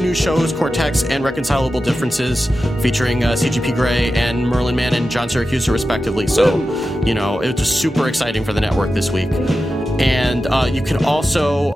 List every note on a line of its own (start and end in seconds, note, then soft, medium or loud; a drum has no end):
0.00 0.70 G#1 loud
0.00 5.64 G#3 medium
0.00 0.11 A#3 medium
0.00 0.11 B3 medium
0.00 0.12 D#4 medium
0.00 0.12 F#4 medium
0.00 0.12 G#4 medium
0.00 5.65 G#4 medium
0.00 8.68 F#5 medium
0.00 5.64 A#5 medium
0.20 0.52 A#3 medium
0.20 0.52 B3 medium
0.20 0.53 D#4 medium
0.20 0.53 F#4 medium
0.20 0.53 A#4 medium
0.20 kick medium
0.36 snare loud
0.36 closed hi-hat medium
0.59 1.86 B3 medium
0.59 1.86 D#4 medium
0.59 1.86 F#4 medium
0.59 1.85 A#4 medium
0.59 1.87 B4 medium
0.74 1.06 A#1 medium
0.74 closed hi-hat medium
0.95 kick medium
0.95 closed hi-hat soft
1.12 closed hi-hat medium
1.50 1.82 B1 medium
1.50 kick medium
1.50 closed hi-hat medium
1.73 closed hi-hat soft
1.87 snare loud
1.87 closed hi-hat medium
2.26 2.58 A1 medium
2.26 closed hi-hat medium
2.50 kick medium
2.63 3.74 G#1 loud
2.63 3.14 A#3 medium
2.63 3.15 B3 medium
2.63 3.15 D#4 medium
2.63 3.15 F#4 medium
2.63 3.16 A#4 medium
2.63 kick loud
2.63 closed hi-hat medium
3.02 snare soft
3.02 closed hi-hat medium
3.24 3.56 A#3 medium
3.24 3.56 B3 medium
3.24 3.57 D#4 medium
3.24 3.57 F#4 medium
3.24 3.57 A#4 loud
3.24 kick medium
3.24 closed hi-hat soft
3.40 snare loud
3.40 closed hi-hat medium
3.63 4.89 A#3 medium
3.63 4.90 B3 medium
3.63 4.90 D#4 medium
3.63 4.90 F#4 medium
3.63 4.90 A#4 medium
3.78 4.41 A#1 medium
3.78 closed hi-hat medium
3.99 kick medium
4.15 kick medium
4.15 closed hi-hat medium
4.53 4.85 B1 medium
4.53 kick medium
4.53 closed hi-hat medium
4.90 snare loud
4.90 closed hi-hat medium
5.30 5.62 F1 medium
5.30 closed hi-hat medium
5.67 6.83 E1 loud
5.67 8.69 E3 medium
5.67 8.69 G3 medium
5.67 6.18 B3 medium
5.67 6.19 D4 medium
5.67 8.69 D4 medium
5.67 6.19 E4 medium
5.67 6.19 F#4 medium
5.67 6.20 G4 loud
5.67 kick loud
5.67 closed hi-hat medium
6.05 closed hi-hat medium
6.28 6.60 B3 medium
6.28 6.60 D4 medium
6.28 6.60 E4 medium
6.28 6.61 F#4 medium
6.28 6.61 G4 medium
6.28 kick medium
6.44 snare loud
6.44 closed hi-hat medium
6.67 7.93 B3 medium
6.67 7.94 D4 medium
6.67 7.94 E4 medium
6.67 7.94 F#4 medium
6.67 7.95 A4 medium
6.82 7.59 F#1 loud
6.82 closed hi-hat medium
7.03 kick medium
7.20 closed hi-hat medium
7.57 7.90 G1 medium
7.57 kick medium
7.57 closed hi-hat medium
7.82 snare soft
7.95 snare loud
7.95 closed hi-hat medium
8.34 8.65 G1 medium
8.34 closed hi-hat medium
8.57 kick medium
8.71 9.82 F#1 loud
8.71 11.72 F#3 medium
8.71 9.22 A3 medium
8.71 11.72 A3 medium
8.71 9.23 C#4 medium
8.71 11.73 E4 medium
8.71 9.23 E4 medium
8.71 9.23 F#4 medium
8.71 9.23 G#4 medium
8.71 11.73 G#5 medium
8.71 kick loud
8.71 closed hi-hat medium
9.09 closed hi-hat medium
9.31 9.63 A3 medium
9.31 9.64 C#4 medium
9.31 9.64 E4 medium
9.31 9.64 F#4 medium
9.31 9.65 G#4 medium
9.31 kick medium
9.48 snare loud
9.48 closed hi-hat medium
9.70 10.97 A3 medium
9.70 10.97 C#4 medium
9.70 10.97 E4 medium
9.70 10.98 F#4 medium
9.70 10.98 A4 medium
9.86 10.17 G#1 medium
9.86 closed hi-hat medium
10.07 kick medium
10.24 kick medium
10.24 closed hi-hat medium
10.48 10.60 A1 medium
10.62 10.81 F#1 medium
10.62 kick medium
10.62 closed hi-hat medium
10.86 10.98 G#1 medium
10.99 muted fingered electric bass stroke soft
10.99 snare loud
10.99 closed hi-hat medium
11.24 11.36 F#1 medium
11.24 kick medium
11.38 11.70 F#2 loud
11.38 closed hi-hat medium